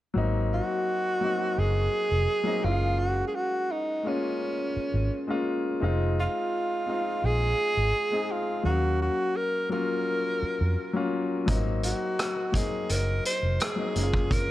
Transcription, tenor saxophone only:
0.54 F#4
1.59 G#4
2.64 F4
2.99 F#4
3.28 G#4
3.35 F#4
3.71 D#4
4.07 C#4
6.19 F4
7.26 G#4
8.31 F4
8.65 F#4
9.02 F#4
9.36 A#4
9.72 A#4
11.85 F#4
12.57 G#4
12.91 A#4
13.26 C5
13.62 G#4
14.33 A#4

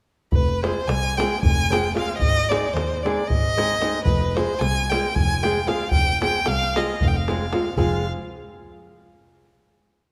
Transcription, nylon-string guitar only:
0.62 G#3 C4 F4 G#4
1.18 G#3 C4 F4 G#4
1.70 G#3 C4 F4 G#4
1.95 G#3 C4 F4 G#4
2.50 G#3 C4 D#4 G#4
3.05 G#3 C4 D#4 G#4
3.57 G#3 C4 D#4 G#4
3.81 G#3 C4 D#4 G#4
4.36 G#3 C4 F4 G#4
4.91 G#3 C4 F4 G#4
5.43 G#3 C4 F4 G#4
5.67 G#3 C4 F4 G#4
6.21 G#3 C4 F4 G#4
6.76 G#3 C4 F4 G#4
7.29 G#3 C4 F4 G#4
7.52 G#3 C4 F4 G#4
7.77 G#3 C4 F4 G#4

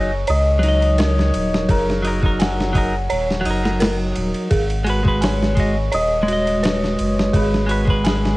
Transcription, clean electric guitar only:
Already playing: D#4 D#5
0.59 F#3
0.63 D#4
0.69 D#5
2.02 F#3 D#4
2.07 A#4
2.21 F#3 D#4
2.26 A#4
2.73 F#3 D#4
2.78 A#4
3.41 F#3
3.46 D#4
3.50 A#4
4.84 G#3 F#4
4.89 B4
5.03 G#3 F#4
5.08 B4
5.55 G#3 F#4
5.60 D#5
6.23 G#3
6.28 F#4
6.33 D#5
7.66 G#3 F#4
7.71 B4
7.85 G#3 F#4
7.90 B4

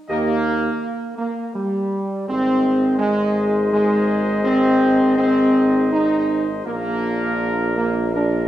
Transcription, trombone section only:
0.10 A#3
1.18 A#3
1.55 G3
2.28 C4
2.99 G#3
3.73 G#3
4.44 C4
5.18 C4
5.92 D#4
6.66 A#3
7.76 A#3
8.15 D4

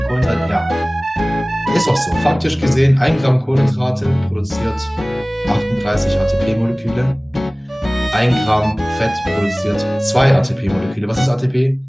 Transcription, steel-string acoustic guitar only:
0.22 E3 B3 D4 G#4
0.70 E3 B3 D4 G#4
1.18 C#3 E3 A3 C#4 G#4
1.67 C#3 E3 A3 C#4 G#4
2.13 C#3 E3 A3 C#4 G#4
2.62 C#3 E3 A3 C#4 G#4
3.09 C#3 E3 A3 C#4 G#4
3.56 C#3 E3 A3 C#4 G#4
4.04 D3 F#3 A3 C#4 F#4
4.51 D3 F#3 A3 C#4 F#4
4.98 C#3 E3 A3 C#4 F#4
5.47 C#3 E3 A3 C#4 F#4
5.93 C#3 E3 A3 C#4 F#4
6.40 C#3 E3 A3 C#4 F#4
6.88 D3 F#3 A3 C#4 F#4
7.35 D3 F#3 A3 C#4 F#4
7.83 B2 F#3 A3 D#4 F#4
8.30 B2 F#3 A3 D#4 F#4
8.78 E3 B3 D4 G#4
9.26 E3 B3 D4 G#4
9.74 E3 B3 D4 G#4
10.21 E3 B3 D4 G#4
10.69 C#3 E3 A3 C#4 F#4
11.16 C#3 E3 A3 C#4 F#4

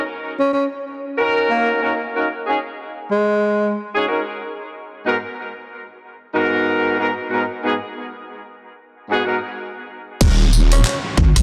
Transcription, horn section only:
1.18 C#4 D#4 F#4 A#4
1.82 C#4 D#4 F#4 A#4
2.14 C#4 D#4 F#4 A#4
2.47 C#4 D#4 F#4 G#4
3.94 C#4 D#4 F#4 G#4
4.08 C#4 D#4 F#4 A#4
5.05 G#2 B3 D#4 F#4 A#4
6.34 G#2 B3 D#4 F#4 A#4
6.98 G#2 B3 D#4 F#4 A#4
7.30 G#2 B3 D#4 F#4 A#4
7.63 G#2 B3 D#4 F#4 G#4
9.10 G#2 B3 D#4 F#4 G#4
9.24 G#2 B3 D#4 F#4 A#4
10.21 C#4 D#4 F#4 A#4

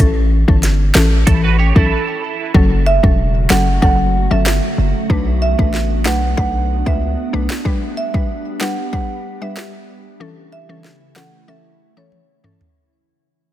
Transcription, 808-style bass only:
0.00 A1
0.48 G1
0.95 A1
1.27 A1
1.76 B1
2.55 F#1
3.04 E1
3.50 F#1
3.83 F#1
4.31 G1
4.78 F#1
5.10 B1
5.59 A1
6.06 B1
6.38 B1
6.87 C#2
7.33 B1

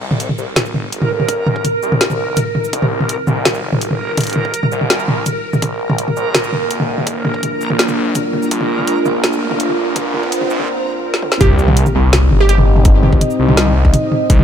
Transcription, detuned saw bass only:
Already playing: C2
0.38 C2
0.74 G1
1.83 C2
2.19 C2
2.73 C2
3.27 C2
3.63 G1
4.72 C2
5.08 C2
5.62 A#1
6.16 A#1
6.53 F1
7.61 A#1
7.97 A#1
8.51 A#1
9.06 A#1
10.50 A#1
11.41 C2
11.95 C2
12.31 G1
13.39 C2
13.76 C2
14.30 C2

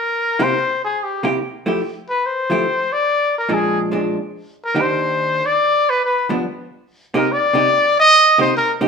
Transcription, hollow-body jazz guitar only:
0.39 C3 A#3 E4 G4
1.23 C3 A#3 E4 G4
1.66 F3 A3 E4 G4
2.50 F3 A3 E4 G4
3.49 A#2 F3 G#3 D4
3.91 A#2 F3 G#3 D4
4.75 D#3 A#3 D4 G4
6.29 G2 F3 B3 D4
7.14 C3 A#3 D#4 G4
7.53 C3 A#3 D#4 G4
8.38 C3 A#3 D#4 G4
8.81 C3 A#3 D#4 G4

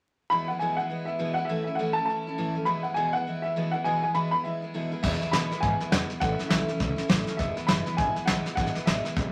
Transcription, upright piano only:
0.30 B5
0.48 F#5
0.59 G#5
0.77 F#5
1.05 E5
1.34 F#5
1.45 E5
1.64 E5
1.75 F#5
1.93 A5
2.05 A5
2.65 B5
2.83 F#5
2.94 G#5
3.13 F#5
3.42 E5
3.71 F#5
3.84 G#5
4.03 G#5
4.14 B5
4.31 B5
4.44 E5
5.03 E5
5.31 B5
5.60 G#5
5.91 F#5
6.20 F#5
6.49 E5
7.37 E5
7.67 B5
7.97 G#5
8.26 F#5
8.55 F#5
8.86 E5

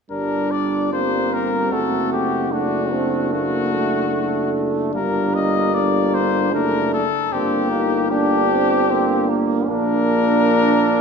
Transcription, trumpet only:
0.11 A#4
0.51 D5
0.93 C5
1.34 A#4
1.73 A4
2.13 G4
2.52 F#4
3.33 F#4
4.96 A#4
5.35 D#5
5.74 D5
6.14 C5
6.54 A#4
6.94 A4
7.33 G4
8.11 G4
9.70 A#4

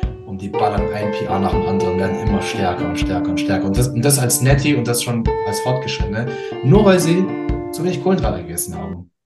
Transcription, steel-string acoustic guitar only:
Already playing: F#4
0.02 D2
0.53 A4 C5
0.78 D3 A4 C5
1.02 A4 C5
1.27 C4 F4 A4
1.52 A2 F4 A4
1.80 F4 A4
2.03 D3 C4 F4
2.29 D3 C4 F4
2.54 C4 F4
2.77 D3 D4
3.04 D2
3.79 D3
4.27 D3
4.53 A2
5.26 D3 A4
6.01 G2
6.27 G4
6.51 F4
6.75 D3 F4
7.01 D4
7.23 D3
7.28 F4
7.50 D3
8.25 D3
8.74 G3

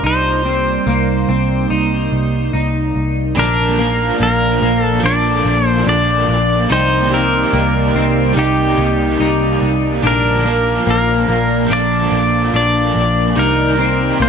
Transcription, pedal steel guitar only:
0.07 C5
3.39 A#4
4.23 A#4
4.81 A4
5.06 D5
5.67 C5
5.89 D5
6.72 C5
7.14 A#4
8.39 G4
10.07 A#4
10.90 A#4
11.73 D5
12.56 D5
13.39 A#4
14.22 C5

